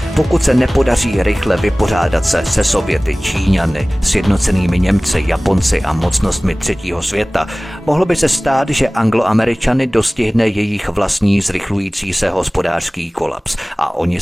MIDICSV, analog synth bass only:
0, 0, Header, 1, 2, 480
1, 0, Start_track
1, 0, Key_signature, 3, "major"
1, 0, Tempo, 444444
1, 1224, Time_signature, 4, 2, 24, 8
1, 13834, End_track
2, 0, Start_track
2, 0, Title_t, "Analog synth bass"
2, 0, Program_c, 0, 38
2, 24, Note_on_c, 0, 40, 94
2, 100, Note_off_c, 0, 40, 0
2, 144, Note_on_c, 0, 40, 87
2, 220, Note_off_c, 0, 40, 0
2, 504, Note_on_c, 0, 40, 97
2, 580, Note_off_c, 0, 40, 0
2, 624, Note_on_c, 0, 40, 81
2, 700, Note_off_c, 0, 40, 0
2, 983, Note_on_c, 0, 28, 94
2, 1060, Note_off_c, 0, 28, 0
2, 1104, Note_on_c, 0, 40, 81
2, 1180, Note_off_c, 0, 40, 0
2, 1464, Note_on_c, 0, 40, 92
2, 1540, Note_off_c, 0, 40, 0
2, 1584, Note_on_c, 0, 40, 80
2, 1660, Note_off_c, 0, 40, 0
2, 1944, Note_on_c, 0, 40, 90
2, 2020, Note_off_c, 0, 40, 0
2, 2064, Note_on_c, 0, 40, 86
2, 2140, Note_off_c, 0, 40, 0
2, 2424, Note_on_c, 0, 40, 95
2, 2500, Note_off_c, 0, 40, 0
2, 2544, Note_on_c, 0, 40, 81
2, 2620, Note_off_c, 0, 40, 0
2, 2904, Note_on_c, 0, 28, 91
2, 2980, Note_off_c, 0, 28, 0
2, 3024, Note_on_c, 0, 40, 81
2, 3100, Note_off_c, 0, 40, 0
2, 3384, Note_on_c, 0, 38, 89
2, 3460, Note_off_c, 0, 38, 0
2, 3504, Note_on_c, 0, 38, 79
2, 3580, Note_off_c, 0, 38, 0
2, 3864, Note_on_c, 0, 38, 89
2, 3940, Note_off_c, 0, 38, 0
2, 3984, Note_on_c, 0, 38, 84
2, 4060, Note_off_c, 0, 38, 0
2, 4344, Note_on_c, 0, 38, 94
2, 4420, Note_off_c, 0, 38, 0
2, 4464, Note_on_c, 0, 38, 80
2, 4540, Note_off_c, 0, 38, 0
2, 4824, Note_on_c, 0, 26, 92
2, 4900, Note_off_c, 0, 26, 0
2, 4943, Note_on_c, 0, 38, 80
2, 5020, Note_off_c, 0, 38, 0
2, 5304, Note_on_c, 0, 38, 92
2, 5380, Note_off_c, 0, 38, 0
2, 5423, Note_on_c, 0, 38, 80
2, 5500, Note_off_c, 0, 38, 0
2, 5784, Note_on_c, 0, 38, 92
2, 5860, Note_off_c, 0, 38, 0
2, 5904, Note_on_c, 0, 38, 87
2, 5980, Note_off_c, 0, 38, 0
2, 6264, Note_on_c, 0, 38, 93
2, 6340, Note_off_c, 0, 38, 0
2, 6384, Note_on_c, 0, 38, 77
2, 6460, Note_off_c, 0, 38, 0
2, 6743, Note_on_c, 0, 26, 90
2, 6820, Note_off_c, 0, 26, 0
2, 6864, Note_on_c, 0, 38, 78
2, 6940, Note_off_c, 0, 38, 0
2, 6984, Note_on_c, 0, 33, 95
2, 8380, Note_off_c, 0, 33, 0
2, 13834, End_track
0, 0, End_of_file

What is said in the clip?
Pokud se nepodaří rychle vypořádat se se Sověty, Číňany, sjednocenými Němci, Japonci a mocnostmi třetího světa, mohlo by se stát, že angloameričany dostihne jejich vlastní zrychlující se hospodářský kolaps a oni